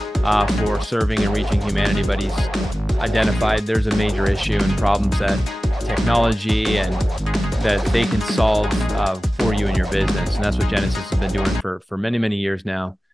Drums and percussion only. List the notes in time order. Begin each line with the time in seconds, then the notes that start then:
0.15 kick, closed hi-hat
0.24 snare
0.32 closed hi-hat, cabasa
0.41 closed hi-hat
0.49 snare, closed hi-hat
0.58 snare, cabasa
0.66 snare, closed hi-hat, cabasa
0.75 snare, closed hi-hat
0.83 closed hi-hat
0.92 closed hi-hat, cabasa
1.01 kick, closed hi-hat, cabasa
1.10 closed hi-hat
1.17 snare, closed hi-hat
1.26 snare, cabasa
1.35 closed hi-hat, open hi-hat, cabasa
1.44 snare
1.51 kick, closed hi-hat
1.60 snare, cabasa
1.69 closed hi-hat, cabasa
1.78 closed hi-hat
1.86 snare, closed hi-hat
1.95 snare, cabasa
2.03 kick, closed hi-hat, cabasa
2.12 snare, closed hi-hat
2.21 closed hi-hat
2.29 closed hi-hat, cabasa
2.38 kick, closed hi-hat, cabasa
2.55 snare, closed hi-hat
2.63 kick, cabasa
2.72 closed hi-hat, cabasa
2.89 kick, closed hi-hat
2.98 snare
3.06 closed hi-hat, cabasa
3.15 closed hi-hat
3.23 snare, closed hi-hat
3.32 snare, cabasa
3.41 snare, closed hi-hat, cabasa
3.49 snare, closed hi-hat
3.57 closed hi-hat
3.66 closed hi-hat, cabasa
3.75 kick, closed hi-hat, cabasa
3.85 closed hi-hat
3.92 snare, closed hi-hat
4.01 snare, cabasa
4.09 closed hi-hat, open hi-hat, cabasa
4.18 snare
4.26 kick, closed hi-hat
4.35 snare, cabasa
4.43 closed hi-hat, cabasa
4.52 closed hi-hat
4.60 snare, closed hi-hat
4.69 snare, cabasa
4.78 kick, closed hi-hat, cabasa
4.86 snare, closed hi-hat
4.95 closed hi-hat
5.03 closed hi-hat, cabasa
5.12 kick, closed hi-hat, cabasa
5.29 snare, closed hi-hat
5.38 kick, cabasa
5.46 snare, closed hi-hat, cabasa
5.63 kick, closed hi-hat
5.72 snare
5.81 closed hi-hat, cabasa
5.89 closed hi-hat
5.98 snare, closed hi-hat
6.06 snare, cabasa
6.15 closed hi-hat, cabasa
6.24 snare, closed hi-hat
6.32 closed hi-hat
6.41 closed hi-hat, cabasa
6.48 kick, snare, closed hi-hat, cabasa
6.66 snare, closed hi-hat
6.75 snare, closed hi-hat, cabasa
6.84 closed hi-hat, cabasa
6.91 snare, closed hi-hat
7.00 kick, closed hi-hat
7.09 snare, cabasa
7.18 closed hi-hat, cabasa
7.26 closed hi-hat
7.35 snare, closed hi-hat
7.43 snare, cabasa
7.52 kick, snare, closed hi-hat, cabasa
7.61 snare, closed hi-hat
7.69 snare, closed hi-hat
7.78 snare, closed hi-hat, cabasa
7.86 kick, snare, closed hi-hat, cabasa
7.95 snare, closed hi-hat
8.04 snare, closed hi-hat
8.12 kick, snare, cabasa
8.21 closed hi-hat, cabasa
8.29 snare
8.38 kick, closed hi-hat
8.46 snare
8.54 closed hi-hat, cabasa
8.64 closed hi-hat
8.72 snare, closed hi-hat
8.81 snare, cabasa
8.89 snare, closed hi-hat, cabasa
8.98 snare, closed hi-hat
9.06 closed hi-hat
9.14 closed hi-hat, cabasa
9.24 kick, closed hi-hat, cabasa
9.33 closed hi-hat
9.40 snare, closed hi-hat
9.49 snare, cabasa
9.58 closed hi-hat, open hi-hat, cabasa
9.66 snare
9.74 kick, closed hi-hat
9.83 snare, cabasa
9.92 closed hi-hat, cabasa
10.01 closed hi-hat
10.09 snare, closed hi-hat
10.17 snare, cabasa
10.26 kick, closed hi-hat, cabasa
10.35 snare, closed hi-hat
10.44 closed hi-hat
10.52 closed hi-hat, cabasa
10.61 kick, closed hi-hat, cabasa
10.78 snare, closed hi-hat
10.86 kick, cabasa
10.95 snare, closed hi-hat, cabasa
11.12 kick, closed hi-hat
11.21 snare
11.29 closed hi-hat, cabasa
11.38 closed hi-hat
11.46 snare, closed hi-hat
11.55 snare, cabasa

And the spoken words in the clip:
uh, for serving and reaching humanity. But he's identified there's a major issue and problems that technology and that they can solve uh, for you in your business. And that's what Genesis has been doing for for many many years now.